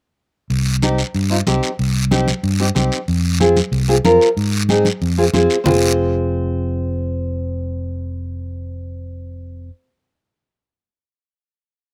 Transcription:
0.50 1.02 C2 medium
0.50 long guiro medium
0.82 0.99 C4 medium
0.82 1.00 D#4 medium
0.82 1.00 G4 medium
0.82 high conga medium
0.82 short guiro medium
0.98 short guiro medium
1.15 1.40 G2 medium
1.15 long guiro medium
1.30 1.36 C4 medium
1.30 1.36 D#4 medium
1.30 1.37 F4 medium
1.46 1.60 C2 medium
1.46 1.69 C4 medium
1.46 1.70 D#4 medium
1.46 1.70 G4 medium
1.46 high conga medium
1.46 short guiro medium
1.63 short guiro medium
1.79 2.31 C2 medium
1.79 long guiro medium
2.11 2.28 C4 medium
2.11 2.28 D#4 medium
2.11 2.29 G4 medium
2.11 high conga medium
2.11 short guiro medium
2.28 high conga medium
2.28 short guiro medium
2.43 2.69 G2 medium
2.43 long guiro medium
2.60 2.65 C4 medium
2.60 2.66 D#4 medium
2.60 2.66 G4 medium
2.75 2.89 C2 medium
2.75 2.98 C4 medium
2.75 2.98 D#4 medium
2.75 2.98 G4 medium
2.75 high conga medium
2.75 short guiro medium
2.92 short guiro medium
3.08 3.60 F2 medium
3.08 long guiro medium
3.40 3.57 C4 medium
3.40 3.57 F4 medium
3.40 3.57 G#4 medium
3.40 high conga medium
3.40 short guiro medium
3.56 high conga medium
3.56 short guiro medium
3.72 3.98 C2 medium
3.72 long guiro medium
3.88 3.94 C4 medium
3.88 3.94 F4 medium
3.88 3.94 G#4 medium
4.04 4.18 F2 medium
4.04 4.27 C4 medium
4.04 4.27 F4 medium
4.04 4.28 A#4 medium
4.04 high conga medium
4.04 short guiro medium
4.21 short guiro medium
4.37 4.88 G#2 medium
4.37 long guiro medium
4.69 4.86 C4 medium
4.69 4.86 D#4 medium
4.69 4.86 G#4 medium
4.69 high conga medium
4.69 short guiro medium
4.85 high conga medium
4.85 short guiro medium
5.02 5.27 F2 medium
5.02 long guiro medium
5.18 5.23 C4 medium
5.18 5.24 F4 medium
5.18 5.24 G#4 medium
5.34 5.47 F2 medium
5.34 5.56 C4 medium
5.34 5.56 F4 medium
5.34 5.57 G#4 medium
5.34 5.64 C5 medium
5.34 high conga medium
5.34 short guiro medium
5.50 short guiro medium
5.64 9.69 F1 medium
5.64 9.68 C4 medium
5.64 9.69 F4 medium
5.64 low conga loud
5.64 long guiro medium
5.68 9.70 G#4 medium

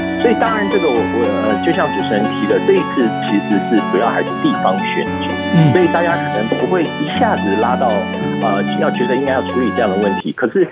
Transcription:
0.00 0.97 F#2 soft
0.00 0.45 F#3 soft
0.00 0.97 B3 medium
0.00 0.20 D4 soft
0.00 0.44 E4 medium
0.00 0.93 F#4 medium
0.00 0.71 B4 soft
0.00 0.22 D5 soft
0.00 0.97 D5 medium
0.20 0.61 D4 soft
0.20 0.48 F#5 soft
0.45 0.86 F#3 soft
0.45 0.98 D4 medium
0.45 0.73 B5 soft
0.71 0.97 B4 soft
0.71 0.97 D6 soft
0.96 2.98 F#2 medium
0.96 5.07 A3 medium
0.96 3.04 C#4 medium
0.96 5.03 F#4 medium
0.96 1.26 A4 medium
0.96 5.06 F#5 medium
1.23 1.64 F#4 soft
1.23 1.52 C#5 medium
1.48 1.89 F#3 soft
1.48 1.75 F#5 medium
1.73 2.14 A4 soft
1.73 2.01 A5 soft
1.99 2.40 C#3 soft
1.99 2.26 F#5 medium
2.24 2.66 F#4 soft
2.24 2.51 C#5 soft
2.50 2.91 F#3 soft
2.50 2.79 A4 soft
2.75 3.17 A4 soft
2.75 3.02 C#5 soft
3.02 3.43 C#3 soft
3.02 4.56 A3 medium
3.02 3.29 F#5 medium
3.28 3.69 F#4 soft
3.28 3.53 A5 soft
3.51 3.94 F#3 soft
3.51 3.79 F#5 soft
3.78 4.20 A4 soft
3.78 4.04 C#5 soft
4.03 4.46 C#3 soft
4.03 4.28 A4 soft
4.27 4.71 F#4 soft
4.27 4.55 C#5 soft
4.53 4.97 F#3 soft
4.53 4.80 F#5 soft
4.79 5.07 A4 soft
4.79 5.05 A5 soft
5.05 7.10 F#2 medium
5.05 9.21 F#3 medium
5.05 6.63 D4 medium
5.05 9.21 F#4 medium
5.05 5.32 A4 soft
5.05 9.21 F#5 medium
5.30 5.74 F#4 soft
5.30 5.59 D5 medium
5.58 6.00 F#3 soft
5.58 5.85 F#5 soft
5.83 6.25 A4 soft
5.83 6.12 A5 soft
6.10 6.52 D3 soft
6.10 6.36 F#5 soft
6.35 6.77 F#4 soft
6.35 6.62 D5 soft
6.60 7.04 F#3 soft
6.60 7.15 B3 medium
6.60 6.87 A4 soft
6.85 7.30 A4 soft
6.85 7.10 D5 soft
7.11 8.20 A3 medium
7.11 7.39 F#5 soft
7.15 9.21 F#2 soft
7.37 7.64 A5 soft
7.42 7.83 F#4 soft
7.62 7.91 F#5 soft
7.68 8.09 F#3 soft
7.90 8.15 D5 soft
7.94 8.36 A4 soft
8.14 8.43 A4 soft
8.19 8.62 D3 soft
8.19 9.24 G#3 medium
8.41 8.69 D5 soft
8.47 8.89 F#4 soft
8.68 8.96 F#5 soft
8.73 9.15 F#3 soft
8.95 9.21 A5 soft
8.99 9.26 A4 soft
9.22 10.20 F#3 medium
9.22 10.20 A3 medium
9.22 10.20 F#4 medium
9.22 9.50 A4 soft
9.22 10.20 F#5 medium
9.27 10.20 F#2 soft
9.49 9.78 C#5 soft
9.53 9.95 F#4 soft
9.77 10.20 F#3 soft
9.77 10.04 F#5 soft
10.03 10.20 A5 soft
10.07 10.20 A4 soft

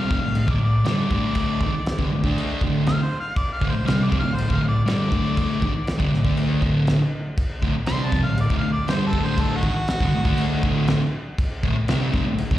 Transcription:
0.00 0.10 C4 loud
0.00 0.53 F5 loud
0.08 0.21 F2 medium
0.08 0.21 C3 loud
0.08 kick loud
0.12 snare soft
0.22 0.43 D2 medium
0.22 0.43 A2 medium
0.35 crash medium
0.47 0.59 D2 loud
0.47 0.59 A2 loud
0.47 kick loud
0.52 0.62 D5 medium
0.60 0.80 D2 medium
0.60 0.81 A2 medium
0.64 0.87 D5 medium
0.85 1.09 G2 medium
0.85 1.10 D3 loud
0.85 1.11 G3 loud
0.85 2.33 D5 loud
0.85 snare loud
0.85 crash medium
1.10 1.60 D2 loud
1.10 1.60 A2 medium
1.10 1.61 D3 loud
1.10 kick loud
1.35 kick loud
1.35 crash medium
1.61 1.73 G#2 loud
1.61 1.74 D#3 loud
1.61 kick loud
1.75 muted distorted electric guitar stroke medium
1.86 snare loud
1.86 crash medium
1.99 2.10 G2 medium
1.99 2.11 D3 loud
1.99 kick loud
2.13 2.24 D2 medium
2.13 2.24 A2 medium
2.24 2.61 D3 medium
2.24 2.61 A3 loud
2.24 2.62 D4 loud
2.24 kick loud
2.38 crash medium
2.61 2.99 D2 medium
2.61 3.00 A2 medium
2.61 3.00 D3 medium
2.61 kick loud
2.86 3.05 F5 loud
2.86 snare loud
2.86 crash medium
3.03 3.19 C5 loud
3.20 3.36 F5 loud
3.36 3.52 D5 loud
3.36 kick loud
3.36 crash medium
3.53 3.72 F5 medium
3.61 3.73 D2 loud
3.61 3.74 A2 loud
3.61 kick loud
3.70 3.86 C5 medium
3.75 muted distorted electric guitar stroke medium
3.85 4.09 C3 medium
3.85 4.10 G3 loud
3.85 4.11 C4 loud
3.85 4.05 F5 medium
3.85 snare loud
3.85 crash medium
4.03 4.19 D5 medium
4.10 4.22 F2 loud
4.10 4.23 C3 loud
4.10 kick loud
4.19 4.37 F5 loud
4.24 4.44 D2 medium
4.24 4.44 A2 medium
4.35 4.51 C5 medium
4.35 crash medium
4.49 4.60 D2 loud
4.49 4.61 A2 loud
4.49 4.68 F5 medium
4.49 kick loud
4.62 4.82 D2 medium
4.62 4.82 A2 medium
4.68 4.84 D5 loud
4.85 5.09 G2 loud
4.85 5.10 D3 loud
4.85 5.11 G3 loud
4.85 6.32 D5 loud
4.85 snare loud
4.85 crash medium
5.09 5.60 D2 medium
5.09 5.60 A2 loud
5.09 5.61 D3 loud
5.09 kick loud
5.37 kick loud
5.37 crash medium
5.60 5.73 G#2 loud
5.60 5.73 D#3 loud
5.60 kick loud
5.74 muted distorted electric guitar stroke medium
5.87 snare loud
5.87 crash medium
5.98 6.10 G2 medium
5.98 6.11 D3 medium
5.98 kick loud
6.12 6.24 D2 medium
6.12 6.24 A2 medium
6.12 snare soft
6.25 6.61 D3 medium
6.25 6.62 A3 loud
6.25 6.62 D4 loud
6.25 kick loud
6.37 crash medium
6.62 6.99 D2 medium
6.62 6.99 A2 medium
6.62 7.00 D3 loud
6.62 kick medium
6.87 snare loud
6.87 crash medium
7.38 kick loud
7.38 crash medium
7.62 7.74 D2 loud
7.62 7.74 A2 loud
7.62 kick loud
7.76 muted distorted electric guitar stroke medium
7.86 8.11 C3 loud
7.86 8.12 G3 medium
7.86 8.12 C4 loud
7.86 8.07 C6 loud
7.86 snare loud
7.86 crash medium
8.06 8.21 A5 loud
8.12 8.24 F2 loud
8.12 8.24 C3 loud
8.12 kick loud
8.12 snare soft
8.23 8.45 D2 medium
8.23 8.45 A2 medium
8.23 8.38 F5 loud
8.38 8.55 D5 medium
8.38 crash medium
8.50 8.61 D2 loud
8.50 8.61 A2 loud
8.50 kick loud
8.58 8.72 F5 medium
8.62 8.82 D2 medium
8.62 8.82 A2 medium
8.72 8.88 D5 medium
8.87 9.10 G2 medium
8.87 9.12 D3 loud
8.87 9.12 G3 loud
8.87 9.04 C5 medium
8.87 snare loud
8.87 crash medium
9.07 9.61 D2 medium
9.07 9.26 A4 medium
9.13 9.62 A2 loud
9.13 9.62 D3 loud
9.13 kick medium
9.24 9.42 C5 medium
9.38 9.58 A4 loud
9.38 kick loud
9.38 crash medium
9.56 11.02 F#4 loud
9.62 9.74 G#2 loud
9.62 9.75 D#3 loud
9.62 kick loud
9.77 muted distorted electric guitar stroke medium
9.88 snare loud
9.88 crash medium
10.00 10.13 G2 medium
10.00 10.14 D3 medium
10.00 kick loud
10.15 10.27 D2 medium
10.15 10.24 A2 medium
10.25 10.62 D3 medium
10.25 10.62 A3 loud
10.25 10.63 D4 loud
10.25 kick loud
10.38 crash medium
10.63 11.00 D2 medium
10.63 11.01 A2 medium
10.63 11.01 D3 loud
10.63 kick loud
10.88 snare loud
10.88 crash medium
11.38 kick loud
11.38 crash medium
11.63 11.74 D2 medium
11.63 11.75 A2 loud
11.63 kick loud
11.75 muted distorted electric guitar stroke medium
11.88 12.12 C3 loud
11.88 12.13 G3 loud
11.88 12.13 C4 loud
11.88 snare loud
11.88 crash medium
12.12 12.25 F2 loud
12.12 12.25 C3 loud
12.12 kick loud
12.12 snare soft
12.28 12.47 D2 medium
12.28 12.47 A2 medium
12.38 crash medium
12.51 12.58 D2 loud
12.51 12.58 A2 loud
12.51 kick loud

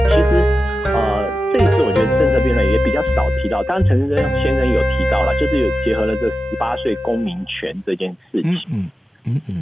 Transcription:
0.00 0.58 C2 loud
0.00 0.14 A#4 medium
0.05 0.10 G3 medium
0.11 0.85 G#3 medium
0.11 0.88 G#4 medium
0.85 1.13 C2 medium
0.85 1.61 G3 medium
0.85 1.61 G4 medium
1.59 1.73 G2 medium
1.59 1.66 A#3 medium
1.59 1.97 A#4 medium
1.66 1.73 G#3 medium
1.72 1.95 A#3 medium
1.95 2.80 C2 loud
1.95 3.76 C4 medium
1.95 3.81 C5 medium
3.07 3.35 C2 medium
3.81 3.95 G2 medium
4.17 7.72 C2 medium
4.17 7.71 C4 medium
4.17 7.15 C5 medium

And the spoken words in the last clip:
其实，呃，这一次我觉得政策辩论也比较少提到，当然陈时中先生有提到了，就是有结合了这十八岁公民权这件事情。嗯嗯嗯。